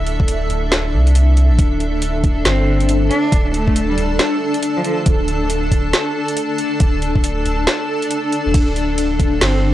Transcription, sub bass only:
0.00 0.49 D1 loud
0.50 0.95 D1 medium
0.93 1.52 C2 loud
1.50 1.58 A1 loud
1.59 2.23 D1 loud
2.24 2.44 D1 loud
2.45 3.10 G1 medium
3.32 3.97 D1 loud
3.97 4.18 D1 loud
5.06 5.70 D1 loud
5.71 5.92 D1 medium
6.80 7.44 D1 loud
7.46 7.66 D1 loud
8.46 8.54 E1 medium
8.54 9.18 D1 loud
9.19 9.40 D1 loud
9.41 9.73 G1 medium

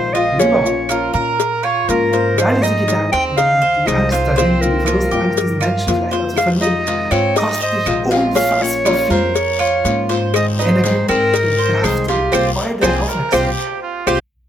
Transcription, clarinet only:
0.00 0.15 C5 loud
0.14 0.41 D#5 medium
0.40 1.14 C#5 medium
1.89 2.40 A#4 medium
2.39 2.64 C5 loud
2.63 3.12 D#5 loud
3.12 3.24 G5 loud
3.37 3.88 F5 loud
3.87 4.11 D#5 loud
4.12 4.35 C5 medium
4.37 4.63 C5 loud
4.61 6.11 A#4 medium
6.38 6.49 F5 loud
6.62 7.13 D#5 medium
7.12 7.36 C#5 medium
7.38 7.60 D#5 medium
7.63 8.08 D#5 medium
8.36 8.63 F5 loud
8.62 9.11 C#5 loud
9.11 9.37 C5 medium
9.35 9.60 C#5 medium
9.60 10.06 C#5 medium
10.35 10.46 D#5 loud
10.60 11.06 C5 medium
11.09 11.85 A#4 loud
11.83 12.08 G#4 medium
12.08 12.32 G4 medium
12.34 12.46 C5 loud
12.83 12.95 C5 loud
13.33 13.45 C5 loud
14.07 14.19 C5 loud

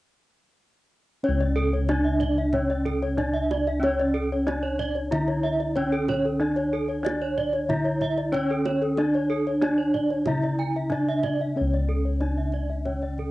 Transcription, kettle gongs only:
1.23 3.13 C#4 soft
1.29 5.09 C#2 medium
1.89 1.97 D4 soft
3.17 3.25 D4 soft
3.83 5.72 C#4 medium
4.47 4.55 D4 soft
5.12 7.01 D3 medium
5.77 5.85 D4 soft
6.41 7.04 D4 medium
7.05 7.13 D4 soft
7.69 9.58 D3 soft
8.34 8.42 D4 soft
8.98 9.61 D4 medium
9.62 9.70 D4 soft
10.27 12.17 C#3 medium
10.92 11.00 D4 soft
11.56 13.30 C#4 medium
11.61 13.30 C#2 medium
12.21 12.29 D4 soft

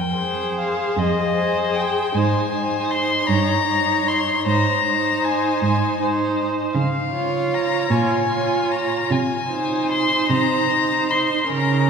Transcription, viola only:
0.18 1.34 G#4 soft
1.35 2.11 G#4 soft
2.15 2.52 D#4 soft
2.53 3.27 D#4 soft
3.31 3.68 D#4 soft
3.69 4.46 D#4 soft
4.48 4.85 D#4 soft
4.87 5.99 D#4 soft
6.02 6.74 D#4 soft
7.13 7.89 F4 soft
7.91 8.29 F4 soft
8.30 9.10 F4 soft
9.52 10.68 D#4 soft
10.71 11.49 D#4 soft
11.51 11.89 C#4 soft

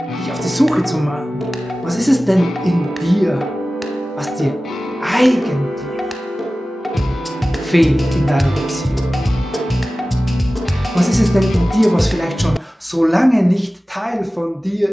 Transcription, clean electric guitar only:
0.08 2.35 B2 medium
0.08 2.35 G3 medium
0.08 2.37 B3 medium
0.13 2.38 F#4 medium
0.13 2.39 A4 medium
2.36 4.63 G3 medium
2.36 4.64 B3 medium
2.36 4.65 C4 medium
2.41 4.66 D4 medium
2.41 4.67 A4 medium
4.65 6.92 G3 medium
4.65 6.93 B3 medium
4.70 6.94 F4 medium
4.70 6.96 A4 medium
6.94 8.35 E3 medium
6.94 8.37 C4 medium
6.99 8.38 D4 medium
6.99 8.39 B4 medium
8.37 9.21 E3 loud
8.37 9.22 C4 medium
8.41 9.22 D4 medium
8.41 9.24 D5 loud
9.22 10.64 G3 medium
9.22 10.65 B3 medium
9.27 10.66 F#4 medium
9.27 10.68 A4 loud
10.65 11.49 G3 loud
10.65 11.51 B3 medium
10.70 11.52 F#4 medium
10.70 11.53 D5 loud
11.50 12.57 G3 medium
11.50 12.57 C4 medium
11.55 12.57 D4 medium
11.55 12.57 B4 loud

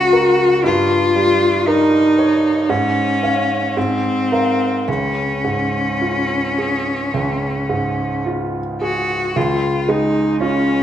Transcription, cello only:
0.00 0.61 F#4 medium
0.64 1.69 F4 medium
1.67 2.71 D#4 medium
2.70 3.79 C#4 medium
3.77 4.89 C4 medium
4.88 8.26 C#4 medium
8.81 9.38 F#4 medium
9.36 9.91 F4 soft
9.89 10.40 D#4 medium
10.41 10.82 C#4 medium

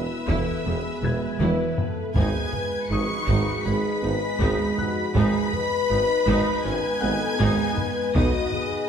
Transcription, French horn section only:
0.00 0.29 E4 medium
0.30 0.66 A4 medium
0.66 1.41 G#4 medium
1.42 1.78 B4 medium
1.80 2.17 A4 medium
2.15 2.52 G#4 medium
2.53 2.90 B4 medium
2.92 3.28 G#4 medium
3.28 3.65 F#4 medium
3.66 4.03 G#4 medium
4.04 4.41 B4 medium
4.42 4.79 G#4 medium
4.80 5.16 F#4 medium
5.16 5.52 G#4 loud
5.53 6.64 B4 loud
6.65 7.02 B4 loud
7.02 7.40 A4 loud
7.40 7.77 G#4 loud
7.78 8.16 B4 loud
8.15 8.53 F#4 loud
8.53 8.88 G#4 loud

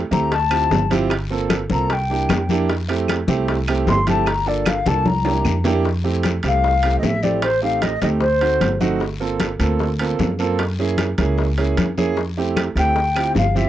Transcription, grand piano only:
0.11 0.31 A3 medium
0.11 0.31 C4 medium
0.11 0.31 E4 medium
0.11 0.32 G4 medium
0.50 0.79 C4 medium
0.50 0.79 E4 medium
0.50 0.79 F4 medium
0.50 0.79 G4 medium
0.90 1.11 C4 loud
0.90 1.11 E4 loud
0.90 1.11 F4 medium
0.90 1.11 G4 loud
1.30 1.58 A#3 medium
1.30 1.58 C4 medium
1.30 1.58 F4 medium
1.30 1.59 A4 loud
1.70 1.90 A#3 medium
1.70 1.90 C4 medium
1.70 1.91 F4 medium
1.70 1.91 A4 medium
2.10 2.38 A#3 medium
2.10 2.38 D4 medium
2.10 2.38 E4 medium
2.10 2.38 G4 medium
2.50 2.69 A#3 loud
2.50 2.70 D4 loud
2.50 2.70 E4 medium
2.50 2.70 G4 loud
2.88 3.16 A3 medium
2.88 3.17 C4 medium
2.88 3.17 E4 medium
2.88 3.17 G4 medium
3.28 3.56 A3 medium
3.28 3.56 C4 medium
3.28 3.56 E4 medium
3.28 3.56 G4 loud
3.68 3.96 A3 medium
3.68 3.96 C4 medium
3.68 3.96 E4 medium
3.68 3.96 G4 loud
4.07 4.27 A3 medium
4.07 4.27 C4 medium
4.07 4.27 E4 medium
4.07 4.27 G4 loud
4.46 4.74 A#3 medium
4.46 4.74 D4 medium
4.46 4.74 F4 medium
4.46 4.75 A4 medium
4.86 5.06 A#3 medium
4.86 5.06 D4 medium
4.86 5.06 F4 medium
4.86 5.06 A4 medium
5.25 5.53 A#3 medium
5.25 5.53 D4 medium
5.25 5.53 E4 medium
5.25 5.53 G4 medium
5.65 5.85 A#3 loud
5.65 5.85 D4 loud
5.65 5.85 E4 loud
5.65 5.85 G4 loud
6.04 6.32 A3 medium
6.04 6.32 C4 medium
6.04 6.32 E4 medium
6.04 6.32 G4 medium
6.44 6.72 A3 medium
6.44 6.72 C4 medium
6.44 6.72 E4 medium
6.44 6.72 G4 medium
6.83 7.11 A3 medium
6.83 7.11 C4 medium
6.83 7.11 E4 medium
6.83 7.12 G4 medium
7.23 7.43 A3 medium
7.23 7.43 C4 medium
7.23 7.43 E4 medium
7.23 7.43 G4 medium
7.62 7.90 A3 medium
7.62 7.90 C4 medium
7.62 7.90 D#4 medium
7.62 7.90 G4 medium
8.02 8.22 A3 medium
8.02 8.22 C4 medium
8.02 8.22 D#4 medium
8.02 8.22 G4 medium
8.41 8.69 A3 medium
8.41 8.69 C4 medium
8.41 8.69 D#4 medium
8.41 8.69 F#4 medium
8.81 9.01 A3 loud
8.81 9.01 C4 medium
8.81 9.01 D#4 medium
8.81 9.01 F#4 loud
9.20 9.48 A#3 medium
9.20 9.48 C4 medium
9.20 9.48 F4 medium
9.20 9.48 A4 medium
9.59 9.87 A#3 medium
9.59 9.88 C4 medium
9.59 9.88 F4 medium
9.59 9.88 A4 medium
10.00 10.28 A#3 medium
10.00 10.28 C4 medium
10.00 10.28 F4 medium
10.00 10.28 A4 medium
10.39 10.59 A#3 loud
10.39 10.59 C4 medium
10.39 10.59 F4 medium
10.39 10.59 A4 loud
10.79 11.07 A#3 medium
10.79 11.07 C#4 medium
10.79 11.07 E4 medium
10.79 11.07 G#4 medium
11.18 11.46 A#3 medium
11.18 11.46 C#4 medium
11.18 11.46 E4 medium
11.18 11.46 G#4 medium
11.58 11.85 A#3 medium
11.58 11.86 C#4 medium
11.58 11.86 E4 medium
11.58 11.86 G#4 medium
11.98 12.17 A#3 loud
11.98 12.17 C#4 medium
11.98 12.17 E4 medium
11.98 12.17 G#4 loud
12.37 12.65 A3 medium
12.37 12.65 C4 medium
12.37 12.65 E4 medium
12.37 12.65 G4 medium
12.76 12.96 A3 medium
12.76 12.96 C4 medium
12.76 12.96 E4 medium
12.76 12.96 G4 medium
13.16 13.43 C4 medium
13.16 13.44 E4 medium
13.16 13.44 F4 medium
13.16 13.44 G4 medium
13.55 13.69 C4 medium
13.55 13.69 E4 medium
13.55 13.69 F4 medium
13.55 13.69 G4 medium

